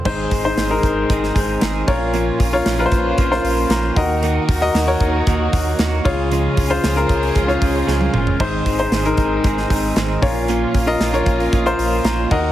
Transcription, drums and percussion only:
0.05 kick, crash
0.31 kick, hi-hat pedal, open hi-hat
0.57 snare, hi-hat pedal, open hi-hat
0.83 kick, hi-hat pedal, open hi-hat
1.10 kick, hi-hat pedal, open hi-hat
1.23 snare
1.36 kick, hi-hat pedal, open hi-hat
1.61 snare, hi-hat pedal, open hi-hat
1.88 kick, crash
2.14 hi-hat pedal, open hi-hat
2.40 kick, hi-hat pedal, open hi-hat
2.66 snare, hi-hat pedal, open hi-hat
2.92 kick, hi-hat pedal, open hi-hat
3.18 kick, hi-hat pedal, open hi-hat
3.32 snare
3.44 hi-hat pedal, open hi-hat
3.70 snare, hi-hat pedal, open hi-hat
3.96 kick, hi-hat pedal, open hi-hat
4.23 hi-hat pedal, open hi-hat
4.49 kick, hi-hat pedal, open hi-hat
4.75 snare, hi-hat pedal, open hi-hat
5.00 kick, hi-hat pedal, open hi-hat
5.27 kick, hi-hat pedal, open hi-hat
5.53 kick, hi-hat pedal, open hi-hat
5.79 snare, hi-hat pedal, open hi-hat
6.05 kick, crash
6.31 hi-hat pedal, open hi-hat
6.57 kick, hi-hat pedal, open hi-hat
6.71 open hi-hat
6.84 snare, hi-hat pedal, open hi-hat
6.97 hi-hat pedal
7.09 kick, hi-hat pedal, open hi-hat
7.23 open hi-hat
7.35 kick, hi-hat pedal, open hi-hat
7.49 hi-hat pedal
7.62 kick, hi-hat pedal, open hi-hat
7.88 snare
8.01 high tom
8.14 mid tom
8.27 floor tom
8.40 kick, crash
8.66 kick, hi-hat pedal, open hi-hat
8.79 open hi-hat
8.92 snare, hi-hat pedal, open hi-hat
9.05 hi-hat pedal
9.17 kick, hi-hat pedal, open hi-hat
9.44 kick, hi-hat pedal, open hi-hat
9.57 snare
9.70 kick, hi-hat pedal, open hi-hat
9.96 snare, hi-hat pedal, open hi-hat
10.23 kick, hi-hat pedal, open hi-hat
10.48 hi-hat pedal, open hi-hat
10.74 kick, hi-hat pedal, open hi-hat
10.87 open hi-hat
11.01 snare, hi-hat pedal, open hi-hat
11.14 hi-hat pedal
11.26 kick, hi-hat pedal, open hi-hat
11.40 open hi-hat
11.53 kick, hi-hat pedal, open hi-hat
11.66 hi-hat pedal
11.79 hi-hat pedal, open hi-hat
12.04 snare, hi-hat pedal, open hi-hat
12.31 kick, crash

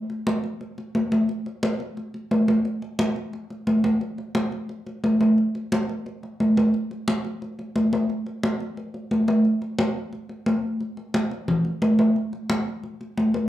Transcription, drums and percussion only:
0.10 high conga
0.27 high conga
0.44 high conga
0.61 high conga
0.78 high conga
0.95 high conga
1.12 high conga
1.29 high conga
1.46 high conga
1.63 high conga
1.80 high conga
1.97 high conga
2.14 high conga
2.31 high conga
2.48 high conga
2.65 high conga
2.82 high conga
2.99 high conga
3.16 high conga
3.33 high conga
3.50 high conga
3.67 high conga
3.84 high conga
4.01 high conga
4.18 high conga
4.35 high conga
4.52 high conga
4.69 high conga
4.87 high conga
5.04 high conga
5.21 high conga
5.38 high conga
5.55 high conga
5.72 high conga
5.89 high conga
6.06 high conga
6.23 high conga
6.40 high conga
6.57 high conga
6.74 high conga
6.91 high conga
7.08 high conga
7.25 high conga
7.42 high conga
7.59 high conga
7.76 high conga
7.93 high conga
8.10 high conga
8.26 high conga
8.43 high conga
8.60 high conga
8.77 high conga
8.94 high conga
9.11 high conga
9.28 high conga
9.45 high conga
9.62 high conga
9.79 high conga
10.13 high conga
10.29 high conga
10.46 high conga
10.80 high conga
10.97 high conga
11.14 high conga
11.31 high conga
11.48 high conga, low conga
11.65 high conga
11.82 high conga
11.99 high conga
12.16 high conga
12.33 high conga
12.50 high conga
12.84 high conga
13.01 high conga
13.18 high conga
13.34 high conga

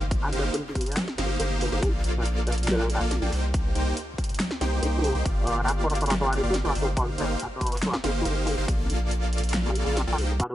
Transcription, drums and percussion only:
0.11 kick, closed hi-hat
0.33 closed hi-hat
0.54 closed hi-hat
0.75 kick, closed hi-hat
0.81 closed hi-hat
0.86 closed hi-hat
0.92 closed hi-hat
0.97 snare, closed hi-hat
1.08 snare
1.18 snare, closed hi-hat
1.40 closed hi-hat
1.61 open hi-hat
1.83 kick, closed hi-hat
2.04 closed hi-hat
2.25 closed hi-hat
2.47 closed hi-hat
2.52 closed hi-hat
2.58 closed hi-hat
2.63 closed hi-hat
2.68 snare, closed hi-hat
2.90 closed hi-hat
3.11 snare, closed hi-hat
3.33 open hi-hat
3.54 kick, closed hi-hat
3.75 closed hi-hat
3.97 closed hi-hat
4.18 kick, closed hi-hat
4.24 closed hi-hat
4.29 closed hi-hat
4.34 closed hi-hat
4.40 snare, closed hi-hat
4.51 snare
4.61 snare, closed hi-hat
4.83 closed hi-hat
5.04 open hi-hat
5.25 kick, closed hi-hat
5.47 closed hi-hat
5.68 closed hi-hat
5.90 closed hi-hat
5.95 closed hi-hat
6.01 closed hi-hat
6.06 closed hi-hat
6.11 snare, closed hi-hat
6.33 closed hi-hat
6.54 snare, closed hi-hat
6.75 open hi-hat
6.97 kick, closed hi-hat
7.18 closed hi-hat
7.40 closed hi-hat
7.61 kick, closed hi-hat
7.67 closed hi-hat
7.72 closed hi-hat
7.77 closed hi-hat
7.83 snare, closed hi-hat
7.93 snare
8.04 snare, closed hi-hat
8.25 closed hi-hat
8.47 open hi-hat
8.68 kick, closed hi-hat
8.90 closed hi-hat
9.11 closed hi-hat
9.33 closed hi-hat
9.38 closed hi-hat
9.44 closed hi-hat
9.49 closed hi-hat
9.54 snare, closed hi-hat
9.75 closed hi-hat
9.97 snare, closed hi-hat
10.18 open hi-hat
10.40 kick, closed hi-hat

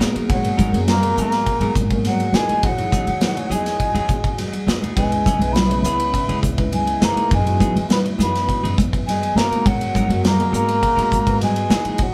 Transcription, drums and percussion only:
0.00 snare, hi-hat pedal, muted conga
0.16 ride
0.30 kick, ride, muted conga
0.45 ride
0.58 kick, hi-hat pedal, muted conga, high conga
0.74 ride
0.88 snare, ride, high conga
1.03 ride
1.18 hi-hat pedal
1.32 snare, ride
1.46 kick, ride, muted conga
1.61 ride
1.75 kick, hi-hat pedal
1.90 kick, ride
2.05 snare, ride, high conga
2.20 ride
2.34 snare, hi-hat pedal
2.49 ride
2.63 kick, ride, muted conga
2.78 ride
2.92 kick, hi-hat pedal, muted conga
3.07 ride
3.21 snare, ride, high conga
3.37 ride
3.50 hi-hat pedal, high conga
3.66 snare, ride
3.80 kick, ride
3.95 ride
4.09 kick, hi-hat pedal, low conga
4.24 kick, ride
4.38 snare, ride, high conga
4.53 ride, high conga
4.67 snare, hi-hat pedal, low conga
4.82 ride, low conga
4.97 kick, ride, muted conga
5.12 ride
5.26 kick, hi-hat pedal, muted conga, high conga
5.42 ride
5.55 snare, ride, high conga
5.71 ride
5.84 hi-hat pedal
6.00 ride
6.14 kick, ride, muted conga
6.29 ride
6.43 kick, hi-hat pedal
6.58 kick, ride
6.72 ride, high conga
6.87 ride
7.02 snare, hi-hat pedal
7.17 ride
7.31 kick, ride, muted conga
7.47 ride
7.60 kick, hi-hat pedal
7.77 ride
7.89 snare, ride, high conga
8.06 ride
8.19 snare, hi-hat pedal, high conga
8.35 snare, ride
8.49 kick, ride, muted conga
8.65 ride
8.78 kick, hi-hat pedal, low conga
8.93 kick, ride
9.07 snare, ride, high conga
9.23 ride
9.37 snare, hi-hat pedal
9.52 ride
9.66 kick, ride
9.81 ride
9.95 kick, hi-hat pedal, muted conga, high conga
10.10 ride
10.24 snare, ride, high conga
10.40 ride
10.54 hi-hat pedal
10.69 ride
10.83 kick, ride, muted conga
10.99 ride
11.12 kick, hi-hat pedal
11.27 kick, ride
11.41 snare, ride, high conga
11.56 ride
11.70 snare, hi-hat pedal, muted conga
11.85 ride
11.98 kick, ride, muted conga

